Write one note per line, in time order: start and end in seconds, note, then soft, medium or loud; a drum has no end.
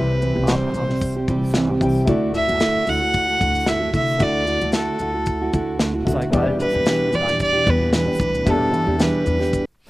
0.00 0.33 C2 loud
0.00 0.21 C3 medium
0.00 0.20 E3 medium
0.00 0.20 G3 medium
0.00 0.21 C4 medium
0.00 1.76 C4 medium
0.00 1.77 E4 medium
0.00 0.22 G4 medium
0.00 1.77 G4 medium
0.00 0.51 B4 medium
0.00 1.78 E5 medium
0.21 0.36 E3 medium
0.21 0.36 G3 medium
0.21 0.35 C4 medium
0.21 0.34 G4 medium
0.21 shaker soft
0.35 0.60 C2 medium
0.35 0.47 G3 soft
0.35 0.47 C4 soft
0.35 0.47 G4 medium
0.47 0.74 C3 medium
0.47 0.72 E3 medium
0.47 0.73 G3 medium
0.47 0.74 C4 medium
0.47 0.74 G4 medium
0.47 1.28 C5 medium
0.47 snare loud
0.47 shaker medium
0.74 1.24 C2 medium
0.74 0.89 E3 medium
0.74 0.89 G3 medium
0.74 0.88 C4 medium
0.74 0.88 G4 medium
0.74 shaker soft
0.89 1.17 G3 soft
0.89 1.16 C4 soft
0.89 1.15 G4 medium
0.89 snare soft
1.01 kick medium
1.01 shaker medium
1.16 1.28 G3 soft
1.16 1.29 C4 soft
1.16 1.28 G4 medium
1.28 1.77 C2 medium
1.28 1.54 E3 medium
1.28 1.55 G3 medium
1.28 1.55 C4 medium
1.28 1.55 G4 medium
1.28 kick medium
1.28 shaker medium
1.54 1.69 C3 medium
1.54 1.69 E3 medium
1.54 1.70 G3 medium
1.54 1.70 C4 medium
1.54 1.69 G4 medium
1.54 snare loud
1.54 shaker medium
1.70 1.81 G3 soft
1.70 1.82 C4 medium
1.70 1.81 G4 medium
1.79 2.06 C2 medium
1.79 2.07 E3 medium
1.79 2.08 G3 medium
1.79 2.07 C4 medium
1.79 2.08 C4 medium
1.79 2.04 E4 medium
1.79 2.08 G4 medium
1.79 2.08 G5 medium
1.79 kick medium
1.79 shaker soft
1.84 2.09 G4 medium
2.05 2.45 D2 loud
2.05 2.33 D3 medium
2.05 4.15 A3 medium
2.05 2.33 A3 medium
2.05 4.16 E4 medium
2.05 2.34 E4 medium
2.05 4.16 F#4 medium
2.05 4.17 D5 medium
2.05 kick loud
2.05 shaker medium
2.09 2.35 F#4 medium
2.34 2.49 D3 medium
2.34 2.49 A3 medium
2.34 2.48 E4 medium
2.34 2.47 F#4 medium
2.34 2.91 E5 loud
2.34 shaker soft
2.48 2.73 D2 medium
2.48 2.59 A3 soft
2.48 2.60 E4 soft
2.48 2.60 F#4 medium
2.48 shaker medium
2.60 2.85 D3 medium
2.60 2.86 A3 medium
2.60 2.87 E4 medium
2.60 2.88 F#4 medium
2.60 snare loud
2.60 shaker medium
2.87 3.37 D2 medium
2.87 3.02 D3 medium
2.87 3.02 A3 medium
2.87 3.02 E4 medium
2.87 3.00 F#4 medium
2.87 3.69 F#5 loud
2.87 shaker soft
3.01 3.29 A3 soft
3.01 3.28 E4 soft
3.01 3.26 F#4 medium
3.14 kick medium
3.14 shaker medium
3.27 3.39 A3 soft
3.27 3.40 E4 soft
3.27 3.40 F#4 soft
3.39 3.90 D2 medium
3.39 3.65 D3 medium
3.39 3.66 A3 medium
3.39 3.66 E4 medium
3.39 3.67 F#4 medium
3.39 kick medium
3.39 shaker medium
3.55 shaker medium
3.66 3.81 D3 medium
3.66 3.81 A3 medium
3.66 3.80 E4 medium
3.66 3.79 F#4 medium
3.66 3.94 E5 medium
3.66 snare loud
3.66 shaker medium
3.80 3.92 A3 soft
3.80 3.93 E4 soft
3.80 3.93 F#4 soft
3.92 4.18 C2 medium
3.92 4.17 D3 medium
3.92 4.18 A3 medium
3.92 4.19 E4 medium
3.92 4.19 F#4 medium
3.92 4.24 E5 loud
3.92 kick medium
3.92 shaker soft
4.18 4.58 D2 medium
4.18 4.45 D3 medium
4.18 6.02 A3 medium
4.18 4.46 A3 medium
4.18 6.02 E4 medium
4.18 4.47 E4 medium
4.18 4.47 F#4 medium
4.18 6.03 F#4 medium
4.18 kick medium
4.18 shaker medium
4.22 4.74 D5 medium
4.22 6.04 E5 medium
4.46 4.61 D3 soft
4.46 4.62 A3 medium
4.46 4.61 E4 medium
4.46 4.59 F#4 medium
4.46 shaker soft
4.61 4.86 D2 medium
4.61 4.73 A3 soft
4.61 4.73 E4 soft
4.61 4.73 F#4 soft
4.61 shaker medium
4.72 4.98 D3 medium
4.72 5.00 A3 medium
4.72 5.00 E4 medium
4.72 5.01 F#4 medium
4.72 5.77 A4 medium
4.72 snare loud
4.72 shaker medium
4.99 5.49 D2 medium
4.99 5.14 D3 medium
4.99 5.15 A3 medium
4.99 5.14 E4 medium
4.99 5.13 F#4 medium
4.99 shaker soft
5.14 5.42 A3 soft
5.14 5.42 E4 soft
5.14 5.40 F#4 soft
5.26 kick medium
5.26 shaker medium
5.42 5.52 A3 soft
5.42 5.53 E4 medium
5.42 5.54 F#4 medium
5.52 6.03 D2 medium
5.52 5.78 D3 medium
5.52 5.79 A3 medium
5.52 5.79 E4 medium
5.52 5.79 F#4 medium
5.52 kick medium
5.52 shaker medium
5.79 5.94 D3 medium
5.79 5.94 A3 medium
5.79 5.93 E4 medium
5.79 5.92 F#4 medium
5.79 snare loud
5.79 shaker medium
5.93 6.05 A3 soft
5.93 6.05 E4 soft
5.93 6.06 F#4 medium
6.05 6.31 D2 medium
6.05 6.32 D3 medium
6.05 6.32 A3 medium
6.05 6.30 E4 soft
6.05 6.32 E4 medium
6.05 6.33 F#4 soft
6.05 6.32 F#4 medium
6.05 6.33 E5 medium
6.05 kick medium
6.05 shaker soft
6.22 shaker soft
6.30 6.59 E2 medium
6.30 6.71 E2 loud
6.30 6.59 B2 medium
6.30 6.57 E3 medium
6.30 6.58 G3 medium
6.30 8.41 B3 medium
6.30 6.58 D4 medium
6.30 8.41 E4 medium
6.30 6.59 G4 medium
6.30 8.42 G4 medium
6.30 kick loud
6.30 shaker medium
6.34 8.43 D5 medium
6.58 6.74 E3 medium
6.58 6.74 G3 medium
6.58 6.73 D4 medium
6.58 6.72 G4 medium
6.58 7.17 B4 loud
6.58 shaker soft
6.73 6.99 E2 medium
6.73 6.85 E3 soft
6.73 6.86 G3 soft
6.73 6.85 D4 soft
6.73 6.86 G4 soft
6.85 7.13 E2 medium
6.85 7.13 B2 medium
6.85 7.10 E3 medium
6.85 7.11 G3 medium
6.85 7.12 D4 medium
6.85 7.12 G4 medium
6.85 snare loud
6.85 shaker medium
7.11 7.62 E2 medium
7.11 7.27 E3 medium
7.11 7.27 G3 medium
7.11 7.27 D4 medium
7.11 7.25 G4 medium
7.11 shaker soft
7.15 7.41 D5 medium
7.27 7.54 E3 soft
7.27 7.53 G3 soft
7.27 7.53 D4 soft
7.27 7.52 G4 medium
7.27 snare soft
7.27 shaker medium
7.40 7.71 D5 medium
7.40 kick medium
7.40 shaker medium
7.53 7.64 E3 soft
7.53 7.65 G3 soft
7.53 7.66 D4 medium
7.53 7.66 G4 medium
7.66 8.16 E2 loud
7.66 7.92 E3 medium
7.66 7.92 G3 medium
7.66 7.92 D4 medium
7.66 7.92 G4 medium
7.66 7.95 B4 medium
7.66 kick medium
7.66 shaker soft
7.92 8.07 E2 medium
7.92 8.07 B2 medium
7.92 8.07 E3 medium
7.92 8.07 G3 medium
7.92 8.06 D4 medium
7.92 8.05 G4 medium
7.92 8.51 B4 medium
7.92 snare loud
7.92 shaker medium
8.06 8.18 E3 soft
8.06 8.19 G3 soft
8.06 8.19 D4 soft
8.06 8.19 G4 medium
8.19 8.44 D2 medium
8.19 8.46 E3 medium
8.19 8.46 G3 medium
8.19 8.47 D4 medium
8.19 8.47 G4 medium
8.19 kick medium
8.19 shaker soft
8.35 shaker soft
8.44 8.73 E2 medium
8.44 8.84 E2 loud
8.44 8.73 B2 medium
8.44 8.70 E3 medium
8.44 8.71 G3 medium
8.44 9.66 B3 medium
8.44 8.72 D4 medium
8.44 9.66 E4 medium
8.44 9.66 G4 medium
8.44 8.73 G4 medium
8.44 kick loud
8.44 shaker medium
8.48 9.66 A4 medium
8.48 9.04 A4 medium
8.71 8.87 E3 medium
8.71 8.87 G3 medium
8.71 8.86 D4 medium
8.71 8.86 G4 medium
8.71 shaker soft
8.87 9.12 E2 medium
8.87 8.97 E3 soft
8.87 8.98 G3 soft
8.87 8.98 D4 soft
8.87 8.98 G4 soft
8.98 9.26 E2 medium
8.98 9.26 B2 medium
8.98 9.24 E3 medium
8.98 9.25 G3 medium
8.98 9.26 D4 medium
8.98 9.26 G4 medium
8.98 snare loud
8.98 shaker medium
9.02 9.66 B4 medium
9.25 9.66 E2 medium
9.25 9.40 E3 medium
9.25 9.41 G3 medium
9.25 9.39 D4 medium
9.25 9.39 G4 medium
9.25 shaker soft
9.40 9.66 E3 soft
9.40 9.66 G3 soft
9.40 9.65 D4 soft
9.40 9.64 G4 medium
9.40 snare soft
9.53 kick medium
9.53 shaker medium